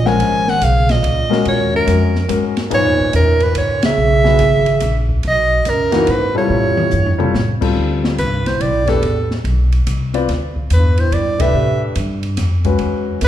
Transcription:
Already playing: upright bass A#1
0.05 bass clarinet F3, grand piano G#3 C#4 A#4 F#5, soprano saxophone G#5, snare
0.19 upright bass G#1, ride
0.47 bass clarinet D#3, soprano saxophone F#5, snare
0.61 upright bass B1, bass clarinet C#3, soprano saxophone F5, hi-hat pedal, ride
0.89 bass clarinet A#2, soprano saxophone D#5, snare, ride
1.03 upright bass C#2, ride
1.30 grand piano G#3 C#4 F#4 A#4, muted upright bass stroke, snare
1.45 upright bass D#2, bass clarinet A#2, soprano saxophone C#5, ride
1.73 bass clarinet F#2, soprano saxophone A#4
1.86 upright bass F2, grand piano G#3 C#4 F#4 A#4, hi-hat pedal, ride
2.15 snare
2.29 upright bass G#2, grand piano G#3 C#4 F#4 A#4, hi-hat pedal, ride
2.57 snare, ride
2.70 upright bass F#2, bass clarinet G#2, grand piano A#2 D#4 G#4 B4, ride
2.74 soprano saxophone C#5
2.85 upright bass E2
2.99 upright bass C#2
3.12 upright bass E2, bass clarinet F#2, soprano saxophone A#4, hi-hat pedal, ride
3.40 bass clarinet G#2, soprano saxophone B4, ride
3.55 upright bass C#2, bass clarinet G#2, soprano saxophone C#5, ride
3.83 bass clarinet C#3, soprano saxophone E5, snare, ride
3.97 upright bass B1
4.24 grand piano F#3 B3 E4 G#4, snare
4.39 upright bass G#1, hi-hat pedal, ride
4.66 ride
4.80 upright bass A#1, hi-hat pedal, ride
5.09 kick
5.23 upright bass B1, bass clarinet B2, ride
5.27 soprano saxophone D#5
5.65 upright bass C#2, bass clarinet F#2, soprano saxophone A#4, hi-hat pedal, ride
5.92 grand piano E3 A#3 D#4 F#4, snare, ride
6.07 bass clarinet G#2, upright bass G#2, soprano saxophone B4, ride
6.35 bass clarinet A2, grand piano C3 G3 F4 A4, soprano saxophone C#5
6.50 upright bass A2, mid tom
6.63 floor tom
6.77 high tom
6.91 upright bass G2, floor tom, hi-hat pedal
7.06 floor tom
7.18 grand piano G3 C4 F4 A4, mid tom
7.34 upright bass A2, snare
7.61 grand piano G3 C4 F4 A4, kick, crash
7.76 upright bass D2
8.04 snare
8.17 upright bass C2, bass clarinet G2, soprano saxophone B4, hi-hat pedal, ride
8.44 bass clarinet A2, soprano saxophone C5, snare, ride
8.57 upright bass B1, bass clarinet A2, ride
8.62 soprano saxophone D5
8.85 bass clarinet E2, grand piano A3 D4 G4 B4, soprano saxophone A4, snare, ride
9.02 upright bass A1, ride
9.31 snare
9.44 upright bass B1, ride
9.72 ride
9.87 upright bass C2, hi-hat pedal, ride
10.14 grand piano C4 F4 B4 D5, ride
10.29 upright bass D2, snare, ride
10.56 kick
10.70 upright bass E2, bass clarinet G2, soprano saxophone B4, hi-hat pedal, ride
10.97 bass clarinet A2, soprano saxophone C5, ride
11.12 upright bass G2, bass clarinet A2, soprano saxophone D5, ride
11.39 bass clarinet C3, grand piano A3 D4 G4 B4, soprano saxophone E5, kick, ride
11.53 upright bass A2
11.95 upright bass G2, hi-hat pedal, ride
12.23 ride
12.37 upright bass F2, snare, hi-hat pedal, ride
12.64 grand piano G#3 C#4 F#4 B4, kick, ride
12.78 upright bass E2, ride
13.21 upright bass D2, bass clarinet F#2, snare, hi-hat pedal, ride

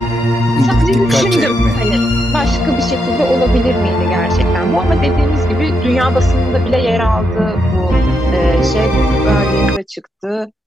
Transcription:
Already playing: cello section A#2, viola section A#3 F4, violin section A#5
0.06 analog synth bass A#2
0.23 analog synth bass A#2
0.40 analog synth bass A#2
0.58 analog synth bass A#2
0.74 analog synth bass A#2, taiko
0.91 analog synth bass A#2
1.07 analog synth bass A#2, violin section D6
1.25 analog synth bass A#2
1.42 analog synth bass A#3
1.59 analog synth bass A#2, taiko
1.75 analog synth bass A#2, violin section F6
1.92 analog synth bass A#3
2.10 analog synth bass A#2, taiko
2.28 analog synth bass A#2
2.43 analog synth bass F2, cello section F2, viola section F4, violin section F5, taiko
2.61 analog synth bass F2
2.79 analog synth bass F2
2.96 analog synth bass F2
3.13 analog synth bass F2, viola section A3
3.30 analog synth bass F2
3.46 analog synth bass F2, taiko
3.63 analog synth bass F2
3.80 analog synth bass F2, violin section A5
3.98 analog synth bass F2
4.15 analog synth bass F3
4.31 analog synth bass F2, taiko
4.48 analog synth bass F2, violin section G5
4.66 analog synth bass F3
4.83 analog synth bass F2, taiko
5.00 analog synth bass F2
5.17 analog synth bass F2, violin section F5, taiko
5.35 analog synth bass F2
5.52 analog synth bass F2
5.69 analog synth bass F2
5.86 analog synth bass F2
6.03 analog synth bass F2
6.19 analog synth bass F2, taiko
6.36 analog synth bass F2
6.53 analog synth bass F2
6.71 analog synth bass F2
6.88 analog synth bass F3
7.04 analog synth bass F2, taiko
7.22 analog synth bass F2, taiko low-mid
7.38 analog synth bass F3, taiko high
7.55 analog synth bass F2, violin section A#5, taiko mid
7.73 analog synth bass F2, taiko low
7.89 tuba C2, double bass section C2, sub bass C2, analog synth bass C2, trombone section G2 D#3, cello section C3, viola section C4 D#4, french horn section C4 D#4, violin section G4 C5 C6, taiko
8.07 analog synth bass C3, cello section C3, viola section D#3
8.24 double bass section C2, analog synth bass C2, tuba C2, cello section C3, viola section G3
8.41 analog synth bass C2, cello section C3, viola section C4, taiko
8.58 double bass section C2, analog synth bass C2, tuba C2, cello section C3, viola section D#3, violin section D6
8.76 analog synth bass C2, cello section C3, viola section G3
8.92 double bass section C2, analog synth bass C2, tuba C2, cello section C3, viola section C4, taiko
9.10 analog synth bass C2, cello section C3, viola section D#3
9.25 analog synth bass C2, tuba C2, double bass section C2, cello section C3, viola section C4, violin section D#6
9.43 analog synth bass C3, cello section C3, viola section D#3
9.61 analog synth bass C2, tuba C2, double bass section C2, cello section C3, viola section G3

